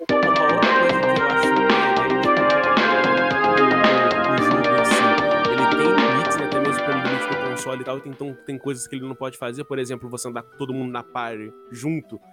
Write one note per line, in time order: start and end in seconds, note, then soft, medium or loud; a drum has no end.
0.09 1.40 C4 medium
0.09 1.40 D#4 medium
0.09 1.40 G4 medium
0.09 1.40 A#4 medium
0.09 4.34 C5 medium
0.09 0.59 D5 loud
0.09 2.22 G5 medium
0.09 2.22 A#5 medium
0.09 kick loud
0.09 closed hi-hat medium
0.23 0.35 C2 medium
0.23 closed hi-hat soft
0.23 mid tom medium
0.36 closed hi-hat medium
0.49 0.62 A#1 medium
0.49 closed hi-hat soft
0.63 1.18 C5 loud
0.63 snare loud
0.63 closed hi-hat medium
0.76 closed hi-hat soft
0.89 1.02 C2 medium
0.89 kick loud
0.89 closed hi-hat medium
0.89 mid tom medium
1.03 1.15 C2 medium
1.03 closed hi-hat soft
1.16 1.72 A#4 loud
1.16 kick loud
1.16 closed hi-hat medium
1.30 1.42 C2 medium
1.30 closed hi-hat soft
1.43 2.20 C4 medium
1.43 2.20 D#4 medium
1.43 2.20 G4 medium
1.43 2.20 A#4 medium
1.43 kick medium
1.43 closed hi-hat loud
1.56 1.69 C2 medium
1.56 closed hi-hat soft
1.70 2.07 G4 medium
1.70 snare loud
1.70 closed hi-hat medium
1.83 closed hi-hat soft
1.97 2.09 C2 medium
1.97 closed hi-hat medium
2.10 2.22 C2 medium
2.10 closed hi-hat soft
2.23 3.54 C4 medium
2.23 3.54 D#4 medium
2.23 3.54 F4 medium
2.23 3.54 G#4 medium
2.23 2.74 D5 loud
2.23 4.36 F5 medium
2.23 4.36 G#5 medium
2.23 kick loud
2.23 closed hi-hat medium
2.37 2.49 F1 medium
2.37 closed hi-hat soft
2.37 mid tom medium
2.50 closed hi-hat medium
2.63 2.76 D#1 medium
2.63 closed hi-hat soft
2.77 3.32 C5 loud
2.77 snare loud
2.77 closed hi-hat medium
2.90 closed hi-hat soft
3.04 3.16 F1 medium
3.04 closed hi-hat medium
3.04 mid tom medium
3.17 3.30 F1 medium
3.17 closed hi-hat soft
3.31 3.58 G#4 loud
3.31 kick loud
3.31 closed hi-hat medium
3.44 3.56 F1 medium
3.44 closed hi-hat soft
3.57 4.35 C4 medium
3.57 4.35 D#4 medium
3.57 4.35 F4 medium
3.57 4.35 G#4 medium
3.57 4.40 D#5 loud
3.57 closed hi-hat medium
3.71 3.83 F1 medium
3.71 closed hi-hat soft
3.84 snare loud
3.84 closed hi-hat medium
3.98 closed hi-hat soft
4.11 4.23 F1 medium
4.11 closed hi-hat medium
4.24 4.37 F1 medium
4.24 closed hi-hat soft
4.38 5.69 A#3 medium
4.38 5.69 D4 medium
4.38 5.68 D#4 medium
4.38 5.69 G4 medium
4.38 6.50 A#4 medium
4.38 4.50 D5 loud
4.38 6.50 G5 medium
4.38 6.50 D6 medium
4.38 kick loud
4.38 closed hi-hat medium
4.51 4.63 D#1 medium
4.51 closed hi-hat soft
4.51 mid tom medium
4.64 5.41 D5 loud
4.64 closed hi-hat medium
4.78 4.90 A#1 medium
4.78 closed hi-hat soft
4.91 snare loud
4.91 closed hi-hat medium
5.04 closed hi-hat soft
5.18 5.30 D#1 medium
5.18 kick loud
5.18 closed hi-hat medium
5.18 mid tom medium
5.31 5.44 D#1 medium
5.31 closed hi-hat soft
5.45 6.00 A#4 loud
5.45 kick loud
5.45 closed hi-hat medium
5.58 5.71 D#1 medium
5.58 closed hi-hat soft
5.72 6.49 A#3 medium
5.72 6.49 D4 medium
5.72 6.49 D#4 medium
5.72 6.49 G4 medium
5.72 kick medium
5.72 closed hi-hat medium
5.85 5.97 D#1 medium
5.85 closed hi-hat soft
5.98 6.36 D5 loud
5.98 snare loud
5.98 closed hi-hat medium
6.12 closed hi-hat soft
6.25 6.37 D#1 medium
6.25 closed hi-hat medium
6.38 6.51 D#1 medium
6.38 closed hi-hat soft
6.52 7.83 B3 medium
6.52 7.83 D4 medium
6.52 7.83 F4 medium
6.52 7.83 G4 medium
6.52 8.64 B4 medium
6.52 7.07 D5 loud
6.52 8.64 F5 medium
6.52 8.64 G5 medium
6.52 8.64 D6 medium
6.52 kick loud
6.52 closed hi-hat medium
6.65 6.78 G1 medium
6.65 closed hi-hat soft
6.65 mid tom medium
6.79 closed hi-hat medium
6.92 7.04 F1 medium
6.92 closed hi-hat soft
7.05 7.58 B4 loud
7.05 snare loud
7.05 closed hi-hat medium
7.19 closed hi-hat soft
7.32 7.45 G1 medium
7.32 closed hi-hat medium
7.32 mid tom medium
7.46 7.58 G1 medium
7.46 closed hi-hat soft
7.59 8.36 B4 medium
7.59 kick loud
7.59 closed hi-hat medium
7.72 7.85 G1 medium
7.72 closed hi-hat soft
7.86 8.63 B3 medium
7.86 8.63 D4 medium
7.86 8.63 F4 medium
7.86 8.63 G4 medium
7.86 closed hi-hat medium
7.99 8.12 G1 medium
7.99 closed hi-hat soft
8.13 snare loud
8.13 closed hi-hat medium
8.26 closed hi-hat soft
8.39 8.52 F1 medium
8.39 kick medium
8.39 closed hi-hat medium
8.53 8.65 G1 medium
8.53 closed hi-hat soft